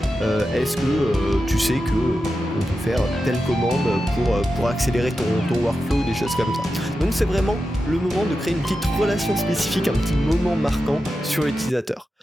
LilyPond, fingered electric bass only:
\new Staff \with { instrumentName = "Fingered electric bass" } { \clef bass \time 4/4 \key e \phrygian \tempo 4 = 82 e,,8 e,,8 e,,8 e,,8 e,,8 e,,8 e,8 e,,8 | f,,8 f,,8 f,,8 f,,8 f,,8 f,,8 f,8 f,,8 | e,,8 e,,8 e,,8 e,,8 e,,8 e,,8 e,8 gis,,8 | a,,8 a,,8 a,,8 a,,8 d,8 d,8 d8 d,8 | }